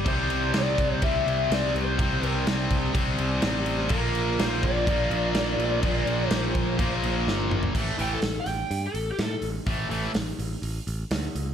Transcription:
0.05 picked electric bass C2, overdriven electric guitar C3 G3 C4, lead electric guitar C5, kick, crash
0.30 crash
0.54 picked electric bass C2, lead electric guitar D5, snare, crash
0.78 picked electric bass C2, kick, crash
1.02 picked electric bass C2, overdriven electric guitar C3 G3 C4, lead electric guitar E5, kick, crash
1.26 picked electric bass C2, lead electric guitar E5, crash
1.50 picked electric bass C2, lead electric guitar D5, snare, crash
1.74 picked electric bass C2, lead electric guitar C5, crash
1.98 picked electric bass C2, overdriven electric guitar C3 G3 C4, kick, crash
2.22 picked electric bass C2, crash
2.27 lead electric guitar A#4
2.47 picked electric bass C2, snare, crash
2.70 picked electric bass C2, kick, crash
2.94 picked electric bass C2, overdriven electric guitar C3 G3 C4, kick, crash
3.18 picked electric bass C2, crash
3.42 picked electric bass A1, snare, crash
3.66 crash
3.89 picked electric bass A#1, overdriven electric guitar A#2 F3 A#3, lead electric guitar A#4, kick, crash
4.15 crash
4.39 picked electric bass A#1, lead electric guitar C5, snare, crash
4.63 picked electric bass A#1, lead electric guitar D5, kick, crash
4.86 picked electric bass A#1, overdriven electric guitar A#2 F3, kick, crash
4.90 overdriven electric guitar A#3
5.10 picked electric bass A#1, crash
5.34 picked electric bass A#1, snare, crash
5.58 picked electric bass A#1, crash
5.83 picked electric bass A#1, overdriven electric guitar A#2 F3 A#3, kick, crash
6.06 picked electric bass A#1, crash
6.30 picked electric bass A#1, lead electric guitar C5, snare, crash
6.55 picked electric bass A#1, kick, crash
6.77 picked electric bass A#1, overdriven electric guitar A#2 F3 A#3, kick, crash
7.03 picked electric bass A#1, crash
7.27 picked electric bass G1, snare
7.51 mid tom
7.63 floor tom
7.75 picked electric bass A1, overdriven electric guitar A2 E3 A3, kick, crash
7.98 picked electric bass A1, overdriven electric guitar A2 E3 A3, lead electric guitar G5, open hi-hat
8.14 lead electric guitar A4
8.22 picked electric bass A1, snare, open hi-hat
8.40 lead electric guitar G5
8.46 picked electric bass A1, snare, open hi-hat
8.71 picked electric bass G2, open hi-hat
8.87 lead electric guitar A4
8.94 picked electric bass A1, open hi-hat
9.11 lead electric guitar G4
9.19 picked electric bass A2, snare, open hi-hat
9.23 lead electric guitar A4
9.42 picked electric bass A1, open hi-hat
9.66 picked electric bass A1, overdriven electric guitar A2 E3 A3, kick, open hi-hat
9.89 picked electric bass A1, overdriven electric guitar A2 E3 A3, open hi-hat
10.14 picked electric bass A1, snare, open hi-hat
10.39 picked electric bass A1, open hi-hat
10.62 picked electric bass A1, open hi-hat
10.87 picked electric bass A1, open hi-hat
11.11 picked electric bass D2, snare, open hi-hat
11.35 picked electric bass C#2, open hi-hat

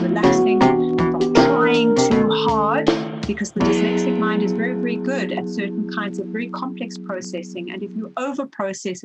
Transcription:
Already playing: tine electric piano F3 A3 B3 E4 F4
0.23 cello C#3, tine electric piano B3 F#4, snare, closed hi-hat
0.61 cello C3, tine electric piano E3 B3 D4, closed hi-hat
0.99 cello E3, kick, closed hi-hat
1.20 tine electric piano B3 G4, closed hi-hat
1.35 cello C3, tine electric piano E3 A#3 D4 A#4, snare, closed hi-hat
1.74 closed hi-hat
1.96 cello C3, closed hi-hat
2.11 cello B2, tine electric piano D#3 A3 C#4 A4, kick, closed hi-hat
2.48 kick, closed hi-hat
2.86 snare, closed hi-hat
3.23 kick, closed hi-hat
3.56 tine electric piano F#3 B3
3.61 cello E2, tine electric piano E4, kick, crash
3.66 tine electric piano G#4

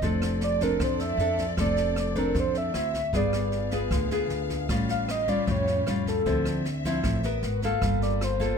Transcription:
0.01 upright bass F1, nylon-string guitar F3 C4 D4 A4, string section C4 A4 D5, kick, snare
0.22 cross-stick, snare
0.41 soft synth lead D5, snare
0.60 nylon-string guitar C4 D4 A4, soft synth lead A#4, kick, snare
0.80 upright bass F2, nylon-string guitar F3, soft synth lead C5, kick, cross-stick, snare
0.99 soft synth lead E5, snare
1.17 upright bass F2, nylon-string guitar C4 D4 A4, snare
1.38 kick, snare
1.57 upright bass F1, nylon-string guitar F3 C4 D4 A4, soft synth lead D5, kick, cross-stick, snare
1.77 snare
1.96 soft synth lead D5, cross-stick, snare
2.15 nylon-string guitar C4 D4 A4, soft synth lead A#4, kick, snare
2.35 upright bass F2, nylon-string guitar F3, kick, snare
2.40 soft synth lead C5
2.54 soft synth lead E5, snare
2.74 upright bass D2, nylon-string guitar C4 E4 F#4, string section F#4 E5, cross-stick, snare
2.93 kick, snare
3.13 upright bass G1, nylon-string guitar G3 B3 F4 G#4, string section B3 G#4 F5, soft synth lead D5, kick, snare
3.33 cross-stick, snare
3.52 snare
3.71 nylon-string guitar B3 F4 G#4, kick, snare
3.91 upright bass D2, nylon-string guitar D3, kick, cross-stick, snare
4.11 nylon-string guitar B3 F4 G#4, snare
4.30 upright bass D2, snare
4.49 kick, snare
4.69 upright bass A1, nylon-string guitar A2 G3 C#4 F4, string section C#4 G4, kick, cross-stick, snare
4.89 soft synth lead F5, snare
5.08 soft synth lead D#5, cross-stick, snare
5.28 nylon-string guitar G3 C#4 F4, soft synth lead D5, kick, snare
5.47 upright bass F2, nylon-string guitar A2, kick, snare
5.51 soft synth lead C#5
5.67 snare
5.87 upright bass F2, nylon-string guitar G3 C#4 F4, cross-stick, snare
6.07 soft synth lead A4, kick, snare
6.26 upright bass D2, nylon-string guitar D3 F3 C4 E4, string section C4 E5, kick, snare
6.45 cross-stick, snare
6.65 snare
6.85 nylon-string guitar F3 C4 E4, kick, snare
7.04 upright bass A1, nylon-string guitar A2, kick, cross-stick, snare
7.23 nylon-string guitar B3 F#4 A#4, snare
7.42 upright bass G#1, string section F#4 B4, snare
7.62 nylon-string guitar A#3 F4 A4, soft synth lead F5, kick, snare
7.82 upright bass G1, nylon-string guitar G3, string section A#3 F4, kick, cross-stick, snare
8.02 soft synth lead D5, snare
8.21 soft synth lead C5, cross-stick, snare
8.40 nylon-string guitar A#3 F4 A4, kick, snare

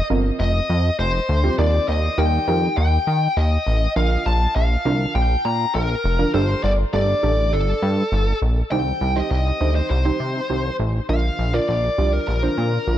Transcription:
0.10 analog synth bass G1, synth pluck C4 F4 A#4
0.40 analog synth bass F1, lead electric guitar D#5
0.70 analog synth bass F2
0.99 analog synth bass F1, lead electric guitar C5
1.29 analog synth bass D2
1.44 synth pluck C4 F4 G4
1.59 analog synth bass D#2, synth pluck D#4 G4 A#4, lead electric guitar D5
1.88 analog synth bass D#2, lead electric guitar D#5
2.18 analog synth bass D#2, synth pluck D#4 G4 A#4, lead electric guitar G5
2.48 analog synth bass F2, synth pluck D#4 G4 A#4
2.77 analog synth bass D#2, lead electric guitar G5
3.07 analog synth bass D#3
3.37 analog synth bass D#2, lead electric guitar D#5
3.67 analog synth bass A1
3.96 analog synth bass A#1, synth pluck D4 F4 A#4, lead electric guitar F5
4.26 analog synth bass A#1, lead electric guitar A5
4.56 analog synth bass A#1, lead electric guitar F5
4.85 analog synth bass C2, synth pluck D4 F4 A#4
5.15 analog synth bass A#1, lead electric guitar G5
5.45 analog synth bass A#2, lead electric guitar A#5
5.75 analog synth bass A#1, lead electric guitar A#4
6.04 analog synth bass F1
6.19 synth pluck D4 F4 A#4
6.34 analog synth bass G1, synth pluck D4 G4 A4, lead electric guitar C5
6.64 analog synth bass G1, lead electric guitar D5
6.93 analog synth bass G1, synth pluck D4 G4 A4, lead electric guitar D5
7.23 analog synth bass A1, synth pluck D4 G4 A4
7.53 analog synth bass G1, lead electric guitar A4
7.82 analog synth bass G2
8.12 analog synth bass G1
8.42 analog synth bass A#1
8.71 analog synth bass C2, synth pluck D#4 G4 C5, lead electric guitar G5
9.01 analog synth bass C2
9.16 synth pluck D#4 G4 C5, lead electric guitar D#5
9.31 analog synth bass C2, lead electric guitar D#5
9.61 analog synth bass D2, synth pluck D#4 G4 C5
9.75 lead electric guitar C5
9.90 analog synth bass C2, lead electric guitar C5
10.05 synth pluck D#4 G4 C5
10.20 analog synth bass C3
10.50 analog synth bass C2, synth pluck D#4 G4 C5
10.79 analog synth bass A1
11.09 analog synth bass A#1, synth pluck D4 F4 A#4, lead electric guitar F5
11.39 analog synth bass A#1
11.54 synth pluck D4 F4 A#4, lead electric guitar D5
11.69 analog synth bass A#1, lead electric guitar D5
11.98 analog synth bass C2, synth pluck D4 F4 G4
12.13 lead electric guitar A#4
12.28 analog synth bass A#1, lead electric guitar A#4
12.43 synth pluck D4 F4 C5
12.58 analog synth bass A#2
12.87 analog synth bass A#1, synth pluck D4 F4 A#4

